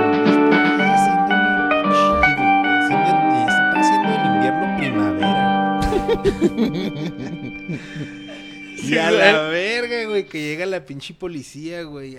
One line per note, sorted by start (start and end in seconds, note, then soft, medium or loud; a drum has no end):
0.00 0.74 A1 loud
0.00 0.78 A3 medium
0.00 0.51 D4 medium
0.00 0.25 D4 medium
0.00 0.49 F#4 loud
0.00 0.26 F#4 medium
0.00 0.25 A4 medium
0.00 0.26 A4 medium
0.00 0.84 F#5 medium
0.13 snare medium
0.24 0.51 D3 medium
0.24 0.52 A3 loud
0.24 0.52 D4 medium
0.24 0.52 F#4 medium
0.24 0.84 A4 medium
0.24 0.50 A4 medium
0.24 snare medium
0.51 0.84 D4 medium
0.51 0.78 D4 soft
0.51 0.79 F#4 medium
0.51 0.78 A4 medium
0.51 0.79 F#5 medium
0.51 snare medium
0.64 snare medium
0.78 1.04 G2 medium
0.78 1.04 D3 medium
0.78 1.05 G3 medium
0.78 1.05 A#3 medium
0.78 1.04 D4 medium
0.78 1.02 G4 medium
0.78 1.30 G5 medium
1.04 1.29 G3 soft
1.04 1.30 A#3 soft
1.04 1.31 D4 soft
1.04 1.30 G4 soft
1.30 1.57 G3 medium
1.30 1.57 A#3 medium
1.30 1.56 D4 medium
1.30 1.55 G4 medium
1.30 1.71 F#5 medium
1.57 1.83 G3 soft
1.57 1.84 A#3 soft
1.57 1.84 D4 soft
1.57 1.83 G4 medium
1.71 1.84 D#5 medium
1.83 2.10 G2 medium
1.83 2.10 D3 medium
1.83 2.11 G3 medium
1.83 2.11 A#3 medium
1.83 2.09 D4 medium
1.83 2.08 G4 medium
1.83 2.25 D5 medium
2.09 2.35 G3 soft
2.09 2.36 A#3 soft
2.09 2.37 D4 soft
2.09 2.37 G4 soft
2.23 2.37 F#5 medium
2.36 2.64 G3 medium
2.36 2.64 A#3 soft
2.36 2.63 D4 medium
2.36 2.62 G4 medium
2.36 2.64 G5 medium
2.63 2.90 G3 soft
2.63 2.92 A#3 soft
2.63 2.92 D4 soft
2.63 2.91 G4 soft
2.63 2.90 F#5 medium
2.91 3.19 G2 medium
2.91 3.19 D#3 medium
2.91 3.19 G3 medium
2.91 3.19 C4 medium
2.91 3.19 D#4 medium
2.91 3.17 G4 medium
2.91 3.48 G5 medium
3.19 3.44 G3 soft
3.19 3.46 C4 soft
3.19 3.47 D#4 soft
3.19 3.47 G4 soft
3.46 3.75 G3 medium
3.46 3.75 C4 medium
3.46 3.74 D#4 medium
3.46 3.73 G4 medium
3.46 3.74 F#5 medium
3.74 4.02 G3 soft
3.74 4.02 C4 soft
3.74 4.03 D#4 soft
3.74 4.03 G4 soft
3.74 4.04 A5 medium
4.03 4.32 G2 medium
4.03 4.33 D#3 medium
4.03 4.33 G3 medium
4.03 4.33 C4 medium
4.03 4.32 D#4 medium
4.03 4.31 G4 medium
4.03 4.88 G5 medium
4.32 4.60 G3 soft
4.32 4.61 C4 soft
4.32 4.62 D#4 soft
4.32 4.62 G4 soft
4.61 4.92 G3 soft
4.61 4.92 C4 medium
4.61 4.92 D#4 medium
4.61 4.91 G4 medium
4.92 5.23 G3 soft
4.92 5.24 C4 soft
4.92 5.23 D#4 soft
4.92 5.23 G4 soft
5.19 10.19 G2 medium
5.19 10.22 D3 medium
5.19 10.18 G5 medium
5.24 10.24 G3 medium
5.24 10.26 A#3 medium
5.24 10.28 D4 medium
5.30 10.30 G4 medium